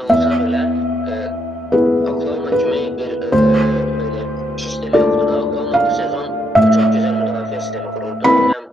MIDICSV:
0, 0, Header, 1, 2, 480
1, 0, Start_track
1, 0, Key_signature, 0, "minor"
1, 0, Tempo, 809717
1, 50, Time_signature, 4, 2, 24, 8
1, 3889, Tempo, 843882
1, 5009, End_track
2, 0, Start_track
2, 0, Title_t, "Felt piano"
2, 0, Program_c, 0, 0
2, 0, Control_c, 0, 64, 127
2, 0, Note_on_c, 0, 60, 33
2, 0, Note_on_c, 0, 64, 33
2, 0, Note_on_c, 0, 71, 54
2, 56, Note_on_c, 0, 40, 46
2, 57, Note_on_c, 0, 76, 67
2, 59, Control_c, 0, 64, 0
2, 60, Note_off_c, 0, 71, 0
2, 63, Note_off_c, 0, 60, 0
2, 65, Note_off_c, 0, 64, 0
2, 171, Control_c, 0, 64, 127
2, 1020, Note_on_c, 0, 71, 66
2, 1023, Note_off_c, 0, 76, 0
2, 1027, Note_on_c, 0, 68, 37
2, 1029, Note_on_c, 0, 59, 37
2, 1029, Note_on_c, 0, 64, 35
2, 1485, Note_off_c, 0, 71, 0
2, 1494, Note_on_c, 0, 71, 65
2, 1950, Note_off_c, 0, 40, 0
2, 1951, Note_off_c, 0, 68, 0
2, 1952, Note_off_c, 0, 59, 0
2, 1952, Note_off_c, 0, 64, 0
2, 1970, Note_on_c, 0, 72, 68
2, 1971, Note_off_c, 0, 71, 0
2, 1971, Note_on_c, 0, 38, 52
2, 1982, Control_c, 0, 64, 0
2, 2084, Control_c, 0, 64, 127
2, 2924, Note_on_c, 0, 74, 72
2, 2929, Note_on_c, 0, 62, 39
2, 2929, Note_on_c, 0, 65, 42
2, 2930, Note_off_c, 0, 72, 0
2, 2932, Note_on_c, 0, 69, 47
2, 3401, Note_on_c, 0, 77, 73
2, 3406, Note_off_c, 0, 74, 0
2, 3866, Note_off_c, 0, 62, 0
2, 3866, Note_off_c, 0, 65, 0
2, 3867, Note_off_c, 0, 38, 0
2, 3867, Note_off_c, 0, 69, 0
2, 3884, Note_on_c, 0, 76, 82
2, 3886, Note_off_c, 0, 77, 0
2, 3888, Note_on_c, 0, 45, 55
2, 3901, Control_c, 0, 64, 0
2, 4001, Control_c, 0, 64, 127
2, 4847, Note_on_c, 0, 83, 99
2, 4848, Note_on_c, 0, 60, 46
2, 4851, Note_off_c, 0, 76, 0
2, 4851, Note_on_c, 0, 64, 46
2, 4855, Note_on_c, 0, 71, 48
2, 5009, Note_off_c, 0, 45, 0
2, 5009, Note_off_c, 0, 60, 0
2, 5009, Note_off_c, 0, 64, 0
2, 5009, Note_off_c, 0, 71, 0
2, 5009, Note_off_c, 0, 83, 0
2, 5009, End_track
0, 0, End_of_file